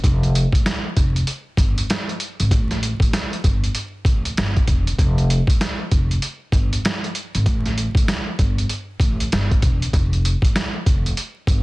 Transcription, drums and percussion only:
0.04 kick loud
0.04 closed hi-hat medium
0.23 closed hi-hat soft
0.35 closed hi-hat medium
0.52 kick medium
0.52 closed hi-hat medium
0.66 snare loud
0.66 closed hi-hat loud
0.97 kick medium
0.97 closed hi-hat medium
1.16 closed hi-hat soft
1.27 closed hi-hat loud
1.57 kick loud
1.57 closed hi-hat medium
1.78 closed hi-hat medium
1.90 snare loud
1.90 closed hi-hat medium
2.09 closed hi-hat soft
2.20 closed hi-hat medium
2.40 closed hi-hat medium
2.51 kick loud
2.51 closed hi-hat medium
2.71 snare soft
2.71 closed hi-hat soft
2.83 closed hi-hat medium
3.00 kick medium
3.00 closed hi-hat medium
3.13 snare loud
3.13 closed hi-hat loud
3.33 closed hi-hat soft
3.44 kick medium
3.44 closed hi-hat medium
3.64 closed hi-hat soft
3.75 closed hi-hat loud
4.05 kick loud
4.05 closed hi-hat medium
4.25 closed hi-hat medium
4.37 snare loud
4.37 closed hi-hat medium
4.57 kick medium
4.57 closed hi-hat soft
4.68 kick loud
4.68 closed hi-hat medium
4.87 closed hi-hat medium
4.99 kick loud
4.99 closed hi-hat medium
5.18 closed hi-hat soft
5.30 closed hi-hat medium
5.47 kick medium
5.47 closed hi-hat medium
5.61 snare loud
5.61 closed hi-hat loud
5.91 kick medium
5.91 closed hi-hat medium
6.11 closed hi-hat soft
6.22 closed hi-hat loud
6.52 kick medium
6.52 closed hi-hat medium
6.73 closed hi-hat medium
6.85 snare loud
6.85 closed hi-hat medium
7.04 closed hi-hat soft
7.15 closed hi-hat medium
7.35 closed hi-hat medium
7.46 kick loud
7.46 closed hi-hat medium
7.66 snare soft
7.66 closed hi-hat soft
7.78 closed hi-hat medium
7.95 kick medium
7.95 closed hi-hat medium
8.08 snare loud
8.08 closed hi-hat loud
8.39 kick medium
8.39 closed hi-hat medium
8.58 closed hi-hat soft
8.69 closed hi-hat loud
9.00 kick medium
9.00 closed hi-hat medium
9.20 closed hi-hat medium
9.32 snare loud
9.32 closed hi-hat medium
9.51 kick medium
9.51 closed hi-hat soft
9.62 kick loud
9.62 closed hi-hat medium
9.82 closed hi-hat medium
9.93 kick loud
9.93 closed hi-hat medium
10.13 closed hi-hat soft
10.25 closed hi-hat medium
10.42 kick medium
10.42 closed hi-hat medium
10.56 snare loud
10.56 closed hi-hat loud
10.86 kick medium
10.86 closed hi-hat medium
11.06 closed hi-hat soft
11.17 closed hi-hat loud
11.47 kick loud
11.47 closed hi-hat medium

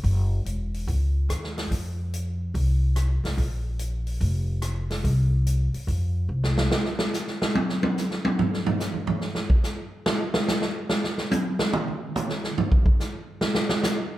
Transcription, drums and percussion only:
0.04 kick soft
0.04 open hi-hat soft
0.46 closed hi-hat medium
0.74 open hi-hat soft
0.88 kick soft
0.88 open hi-hat soft
1.30 cross-stick medium
1.30 closed hi-hat medium
1.44 snare soft
1.58 snare soft
1.58 open hi-hat soft
1.71 kick soft
1.71 open hi-hat medium
2.14 closed hi-hat medium
2.55 kick soft
2.55 open hi-hat soft
2.96 cross-stick medium
2.96 closed hi-hat medium
3.25 snare soft
3.25 open hi-hat soft
3.38 kick soft
3.38 open hi-hat soft
3.79 closed hi-hat medium
4.07 open hi-hat soft
4.21 kick soft
4.21 open hi-hat soft
4.62 cross-stick medium
4.62 closed hi-hat medium
4.90 snare soft
4.90 open hi-hat soft
5.04 kick soft
5.04 open hi-hat soft
5.47 closed hi-hat medium
5.74 open hi-hat soft
5.88 kick soft
5.88 open hi-hat soft
6.44 snare medium
6.58 snare medium
6.71 snare loud
6.85 snare soft
6.99 snare medium
7.14 snare soft
7.14 hi-hat pedal medium
7.28 snare soft
7.42 snare loud
7.55 high tom medium
7.69 snare soft
7.83 high tom medium
7.97 snare soft
7.97 hi-hat pedal medium
8.11 snare soft
8.25 high tom loud
8.39 floor tom loud
8.54 snare soft
8.66 floor tom loud
8.80 snare soft
8.80 hi-hat pedal medium
8.94 floor tom soft
9.07 floor tom medium
9.21 snare soft
9.35 snare soft
9.50 kick medium
9.64 snare soft
9.64 hi-hat pedal medium
10.06 snare loud
10.34 snare loud
10.48 snare loud
10.48 hi-hat pedal medium
10.62 snare soft
10.89 snare loud
11.04 snare soft
11.18 snare medium
11.31 hi-hat pedal medium
11.31 high tom loud
11.59 snare medium
11.73 mid tom loud
11.88 mid tom soft
12.16 hi-hat pedal medium
12.16 mid tom medium
12.29 snare medium
12.44 snare soft
12.58 floor tom medium
12.72 kick medium
12.86 kick medium
13.00 snare soft
13.00 hi-hat pedal medium
13.41 snare loud
13.55 snare medium
13.69 snare loud
13.83 snare loud
13.83 hi-hat pedal medium

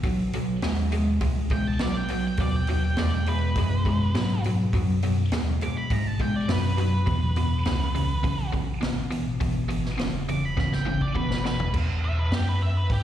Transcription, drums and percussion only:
0.03 kick loud
0.03 open hi-hat medium
0.33 open hi-hat soft
0.62 snare loud
0.62 open hi-hat medium
0.92 open hi-hat soft
1.21 kick loud
1.21 open hi-hat medium
1.50 kick medium
1.50 open hi-hat soft
1.79 snare medium
1.79 open hi-hat medium
2.08 open hi-hat soft
2.37 kick loud
2.37 open hi-hat medium
2.67 open hi-hat soft
2.97 snare medium
2.97 open hi-hat medium
3.26 open hi-hat soft
3.55 kick loud
3.55 open hi-hat medium
3.85 kick medium
3.85 open hi-hat soft
4.15 snare medium
4.15 open hi-hat medium
4.44 open hi-hat soft
4.73 kick loud
4.73 open hi-hat medium
5.02 open hi-hat soft
5.32 snare loud
5.32 open hi-hat medium
5.61 open hi-hat soft
5.90 kick loud
5.90 open hi-hat medium
6.19 kick medium
6.19 open hi-hat soft
6.49 snare loud
6.49 open hi-hat medium
6.78 open hi-hat soft
7.07 kick loud
7.07 open hi-hat medium
7.36 open hi-hat soft
7.65 snare loud
7.65 open hi-hat medium
7.95 open hi-hat soft
8.24 kick loud
8.24 open hi-hat medium
8.53 kick medium
8.53 open hi-hat soft
8.82 snare loud
8.82 open hi-hat medium
9.12 open hi-hat medium
9.41 kick loud
9.41 open hi-hat medium
9.70 open hi-hat soft
9.85 snare soft
9.99 snare loud
9.99 open hi-hat medium
10.29 open hi-hat soft
10.58 kick loud
10.58 snare medium
10.72 snare soft
10.86 mid tom medium
11.01 kick medium
11.16 kick medium
11.31 snare medium
11.45 snare medium
11.60 floor tom medium
11.74 kick loud
11.74 crash loud
12.32 snare loud
12.32 open hi-hat soft
12.90 kick loud
12.90 open hi-hat medium

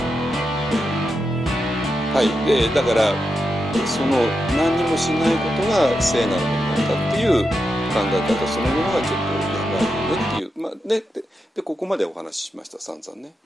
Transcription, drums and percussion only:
0.33 closed hi-hat medium
0.71 snare loud
0.71 closed hi-hat medium
1.08 closed hi-hat soft
1.46 kick loud
1.46 closed hi-hat medium
1.84 closed hi-hat medium
2.22 snare loud
2.22 closed hi-hat medium
2.60 kick loud
2.60 closed hi-hat medium
2.98 closed hi-hat medium
3.36 closed hi-hat medium
3.73 snare medium
3.73 closed hi-hat medium
3.94 snare soft
4.11 closed hi-hat medium
4.48 kick loud
4.48 closed hi-hat medium
4.87 closed hi-hat medium
5.24 snare medium
5.24 closed hi-hat medium
5.62 closed hi-hat medium
6.00 kick loud
6.00 closed hi-hat medium
6.38 closed hi-hat medium
6.76 snare medium
6.76 closed hi-hat medium
7.14 closed hi-hat medium
7.51 kick medium
7.51 closed hi-hat medium
7.90 closed hi-hat medium
8.28 snare medium
8.28 closed hi-hat medium
8.65 kick loud
8.65 closed hi-hat medium
9.03 closed hi-hat medium
9.41 closed hi-hat medium
9.79 snare loud
9.79 closed hi-hat medium
10.19 snare medium

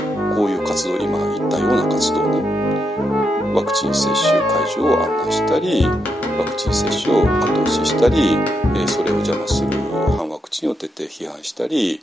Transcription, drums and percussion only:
5.80 davul low loud
5.93 davul high soft
6.06 davul high medium
6.23 davul high medium
6.47 davul high medium
6.67 davul low medium
6.77 davul high soft
6.87 davul high medium
7.05 davul high medium
7.14 davul high soft
7.23 davul low medium
7.35 davul high soft
7.47 davul high medium
7.66 davul high medium
7.90 davul high medium
8.07 davul low medium
8.18 davul high soft
8.47 davul high medium
8.56 davul high soft
8.64 davul low medium
8.75 davul high soft
8.88 davul high medium
9.07 davul high medium
9.33 davul high medium
9.51 davul low medium
9.62 davul high soft
9.72 davul high medium
10.07 davul low medium

